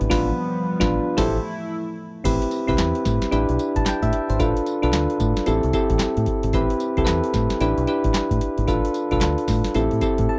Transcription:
Already playing: E3 D4 E4 G4 B4
0.01 G#1, closed hi-hat, shaker
0.10 A1 F3 G3 B3 D4 F4 B4, kick, snare, crash
0.80 A1 D4 F4 B4, kick, snare
1.17 A1 A3 E4 G4 A4 C5, kick, snare, crash
2.24 A1 C4 E4 G4 B4, kick, closed hi-hat, crash, tambourine, shaker
2.42 closed hi-hat, shaker
2.51 closed hi-hat, tambourine
2.67 C2 C4 E4 G4 B4, kick, closed hi-hat, shaker
2.78 E2, snare, clap, closed hi-hat, tambourine, shaker
2.95 closed hi-hat, shaker
3.05 A2, kick, snare, closed hi-hat, tambourine
3.22 snare, closed hi-hat, shaker
3.31 A1 D4 E4 G4 B4, closed hi-hat, tambourine, shaker
3.49 B1, closed hi-hat, shaker
3.59 closed hi-hat, tambourine
3.76 A1 A5, kick, closed hi-hat, shaker
3.86 G5, snare, clap, closed hi-hat, tambourine, shaker
4.02 A2 E5, kick, closed hi-hat, shaker
4.12 closed hi-hat, shaker
4.30 G#1 C5, closed hi-hat, shaker
4.39 A1 D4 F4 A4 B4, kick, closed hi-hat, tambourine, shaker
4.56 closed hi-hat, shaker
4.66 closed hi-hat, tambourine
4.82 B1 D4 F4 A4 B4, closed hi-hat, shaker
4.93 D2, snare, clap, closed hi-hat, tambourine, shaker
5.10 closed hi-hat, shaker
5.20 A2, kick, closed hi-hat, tambourine
5.37 snare, closed hi-hat, shaker
5.46 A1 C4 E4 G4 A4, closed hi-hat, tambourine, shaker
5.63 C2, closed hi-hat, shaker
5.73 C4 E4 G4 A4, kick, closed hi-hat, tambourine
5.90 A1, kick, closed hi-hat, shaker
5.99 snare, clap, closed hi-hat, tambourine, shaker
6.17 A2, closed hi-hat, shaker
6.26 kick, closed hi-hat, shaker
6.43 G#1, closed hi-hat, shaker
6.53 A1 C4 E4 G4 B4, kick, closed hi-hat, tambourine, shaker
6.70 closed hi-hat, shaker
6.80 closed hi-hat, tambourine
6.97 C2 C4 E4 G4 A4, kick, closed hi-hat, shaker
7.05 E2 B4, snare, clap, closed hi-hat, tambourine, shaker
7.24 closed hi-hat, shaker
7.34 A2, kick, snare, closed hi-hat, tambourine
7.50 snare, closed hi-hat, shaker
7.60 A1 D4 E4 G4 B4, closed hi-hat, tambourine, shaker
7.78 B1, closed hi-hat, shaker
7.87 D4 E4 G4 B4, closed hi-hat, tambourine
8.04 A1, kick, closed hi-hat, shaker
8.14 snare, clap, closed hi-hat, tambourine, shaker
8.31 A2, kick, closed hi-hat, shaker
8.41 closed hi-hat, shaker
8.58 G#1, closed hi-hat, shaker
8.67 A1 D4 F4 A4 B4, kick, closed hi-hat, tambourine, shaker
8.85 closed hi-hat, shaker
8.94 closed hi-hat, tambourine, shaker
9.11 B1 D4 F4 A4 B4, kick, closed hi-hat, shaker
9.21 D2, snare, clap, closed hi-hat, tambourine, shaker
9.38 closed hi-hat, shaker
9.48 A2, kick, snare, open hi-hat, tambourine
9.64 snare, closed hi-hat, shaker
9.74 A1 C4 E4 G4 A4, closed hi-hat, tambourine, shaker
9.91 A2, closed hi-hat, shaker
10.01 C4 E4 G4 A4, kick, closed hi-hat, tambourine
10.18 A2, kick, closed hi-hat, shaker
10.29 A5

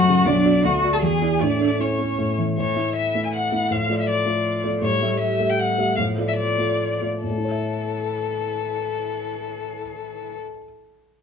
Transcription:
Already playing: F#2 A3 F#4 F#5
0.09 C#3
0.26 B1 D4 D5
0.46 F#4 D5
0.64 D2 F#4 F#5
0.84 F#4 D5
0.93 A4 A5
1.02 E2 G#4 G#5
1.22 E4 D5
1.41 A2 D4 D5
1.61 A3
1.80 C#4 E4 C#5
1.99 A3
2.19 A2
2.38 E3
2.58 A2 E3 C#5
2.76 A3 E4 E5
2.96 E3 E5
3.15 A3 E4 E5
3.24 G#5
3.34 F#5
3.52 A3 E4 E5
3.70 A2 F3 F5
3.89 A3 F4 D5
4.01 E5
4.07 F3 D5
4.25 A3 F4 D5
4.64 A3 F4 D5
4.81 A2 G3 C#5
5.02 A3 G4 E5
5.20 G3 E5
5.40 A3 G4 E5
5.50 G5
5.59 F#5
5.78 A3 G4 E5
5.96 A2 F3 F5
6.18 A3 F4 D5
6.28 E5
6.37 F3 D5
6.58 A3 F4 D5
7.01 A3 F4 D5
7.23 A2 E3 A4
7.30 A3
7.38 E4
7.45 C#5
7.51 E5

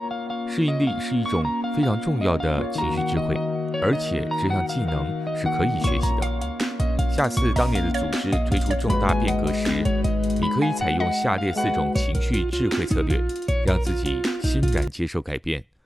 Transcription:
Already playing: A#3 C#4 F4 C#5
0.11 F5
0.30 F5
0.68 D#5
0.87 F5
1.26 C#6
1.45 A#5
1.64 F5
1.83 F5
2.21 D#5
2.40 F5
2.58 A#3 F4 C#5
2.75 D#3 A#3 D#4 F#4 A#4 A#5
2.81 F#4
2.97 F#5
3.17 D#5
3.36 D#5
3.74 C#5
3.93 D#5
4.31 A#5
4.50 F#5
4.69 F5
4.88 F5
5.27 D#5
5.44 D#3 A#3 F#4 F#5
5.81 A#1 A#3 C#4 F4 C#6, closed hi-hat
5.87 C#5
6.03 A#1 A#5, closed hi-hat
6.22 F5, closed hi-hat
6.41 C#2 F5, closed hi-hat
6.60 finger snap, snare, closed hi-hat
6.80 A#1 D#5, closed hi-hat
6.99 A#1 F5, closed hi-hat
7.18 closed hi-hat
7.24 closed hi-hat
7.31 closed hi-hat
7.37 A#1 C#6, closed hi-hat
7.56 A#1 D#5 A#5, open hi-hat
7.75 F5, closed hi-hat
7.94 C#5 F5, closed hi-hat
8.13 finger snap, snare, closed hi-hat
8.32 A#1 D#5 F5, closed hi-hat
8.52 A#1 F5, closed hi-hat
8.57 closed hi-hat
8.61 closed hi-hat
8.66 closed hi-hat
8.71 C#5, closed hi-hat
8.80 closed hi-hat
8.87 G#1 G#3 D#4 F#4 B4 B5, closed hi-hat
8.93 B4
9.09 G#1 G#5, closed hi-hat
9.28 D#5 F#5, closed hi-hat
9.47 D#5, closed hi-hat
9.65 finger snap, snare, closed hi-hat
9.85 G#1 C#5, closed hi-hat
10.04 G#1 D#5, closed hi-hat
10.24 closed hi-hat
10.30 closed hi-hat
10.36 closed hi-hat
10.43 B5
10.62 F5 G#5
10.81 F#5
11.00 D#5 F#5
11.38 F5
11.56 G#3 F#4 B4 F#5
11.95 A#1 C#5, closed hi-hat
12.15 A#1 A#4, closed hi-hat
12.34 F4, closed hi-hat
12.53 C#2 F4, closed hi-hat
12.71 finger snap, snare, closed hi-hat
12.91 A#1 D#4, closed hi-hat
13.10 A#1 F4, closed hi-hat
13.29 closed hi-hat
13.36 closed hi-hat
13.42 closed hi-hat
13.48 A#1 C#5, closed hi-hat
13.67 A#1 A#4, closed hi-hat
13.87 F4, closed hi-hat
14.06 F4, closed hi-hat
14.24 finger snap, snare, closed hi-hat
14.44 A#1 D#4, closed hi-hat
14.63 A#1 F4, closed hi-hat
14.68 closed hi-hat
14.73 closed hi-hat
14.77 closed hi-hat
14.82 closed hi-hat

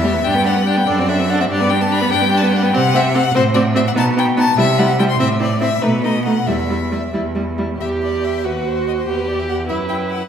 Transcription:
Already playing: E2 E5
0.03 G3 G4
0.14 B3 E4
0.24 G2 D4 G4 G5
0.34 B3 B4
0.45 D4 G4 F#5
0.55 B3 B4
0.66 D4 G4 G5
0.76 B3 B4
0.87 F#2 D4 A4 D5
0.98 C4 F#4
1.08 D4 A4 E5
1.19 C4 F#4
1.29 D4 A4 F#5
1.40 C4 F#4 E5
1.50 G2 D4 G4 D5
1.60 B3 B4
1.70 D4 G4 G5
1.80 B3 B4 A5
1.91 D4 G4 B5
2.01 B3 B4
2.10 G2 D4 G4 G5
2.21 B3 B4
2.31 D4 G4
2.38 B4 A5
2.43 B3
2.47 G5
2.52 D4 G4
2.56 F#5
2.63 B3 B4 G5
2.73 C3 C4 G4 F#5
2.94 C4 G4 E5
3.14 C4 G4 F#5
3.35 A2 C4 F#4 C5
3.54 C4 F#4 D5
3.75 C4 F#4 E5
3.87 F#5
3.95 B2 B3 D#4 A5
4.16 B3 D#4 G5
4.37 B3 D#4 A5
4.57 C3 G3 E4 E5
4.78 G3 E4 F#5
4.99 G3 E4 G5
5.10 C6
5.19 A2 C4 E4 E5
5.40 C4 E4 D5
5.61 C4 E4 E5
5.82 B2 A3 D#4 B4
6.04 A3 D#4 D#5
6.25 A3 D#4 F#5
6.46 E2 G3 E4 E5
6.69 G3 E4
6.91 G3 E4
7.13 E2 G3 E4
7.35 G3 E4
7.58 G3 E4
7.79 E2 G4 E5
8.03 D5
8.24 E5
8.44 D#2 F#4 B4
8.67 C5
8.88 D#5
8.98 C5
9.07 E2 G4 B4
9.28 D5
9.39 E5
9.49 F#5
9.68 F#2 E4 B4 E5
9.89 G5
10.11 F#5

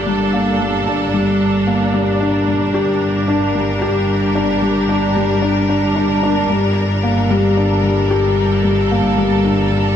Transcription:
Already playing: G1 G3 A#3 D4 G4 A4 A#4
0.06 G3
0.33 A#3
0.60 G3
0.87 D4
1.14 G3
1.67 A#3
1.94 G3
2.20 D4
2.48 G3
2.74 G4
2.84 G4
3.28 D4
3.55 G3
3.82 G4
4.35 D4
4.62 G3
4.89 D4
5.16 G3
5.42 D4
5.69 D4
5.96 D4
6.23 D4
6.50 G1 G3
7.01 A#3 A4
7.30 G3
7.57 D4
7.84 G3
8.11 G4
8.64 G3
8.91 A#3
9.18 G3
9.45 D4
9.71 G3

